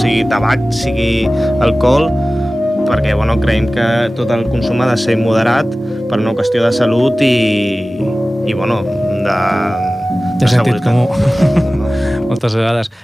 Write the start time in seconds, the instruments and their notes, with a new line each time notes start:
Already playing: upright bass B1, tine electric piano A#3 C#4 D#4
0.00 tine electric piano F#4, vibraphone F5
0.39 upright bass A#1
0.81 upright bass C2, vibraphone C#5
1.23 upright bass C#2, ambient pad C3 G#3 F4, tine electric piano G#3 C4 D#4 F4, vibraphone D#5
1.93 vibraphone F5
2.08 upright bass C#2
2.52 vibraphone D#5
2.76 tine electric piano G#3 C4 D#4 F4
2.92 upright bass C#2, vibraphone C#5
3.34 tine electric piano C3 G#3 D#4 F4
4.15 vibraphone C5
4.21 vibraphone C#5
4.45 upright bass C2
4.61 tine electric piano G#3 C4 D#4 F4, vibraphone D#5
5.06 vibraphone C#5
5.29 tine electric piano C3 G#3 D#4 F4
5.89 vibraphone C5
6.13 tine electric piano G#3 C4 D#4 G#4
6.32 vibraphone B4
6.71 tine electric piano A#3 C#4 D#4 F4, vibraphone D#5
6.81 tine electric piano F#4
7.98 tine electric piano C3 G#3 D#4 E4, vibraphone C#5
8.07 tine electric piano F4
8.43 vibraphone C5
8.86 vibraphone D#5
9.28 vibraphone F5
9.51 tine electric piano G#3 C4 D#4 G#4
9.71 vibraphone F#5
10.10 tine electric piano F3 F#3 A#3 C#4
10.97 vibraphone C#5
11.38 upright bass C#2, tine electric piano G#3 C4 D#4 F4, vibraphone D#5
11.82 vibraphone C#5
12.04 tine electric piano C3 G#3 D#4 F4
12.22 upright bass C2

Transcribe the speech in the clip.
Sigui tabac, sigui alcohol, perquè bueno, creiem que tot el consum ha de ser moderat per una qüestió de salut i, i bueno, de, De. De sentit comú, no? Moltes vegades.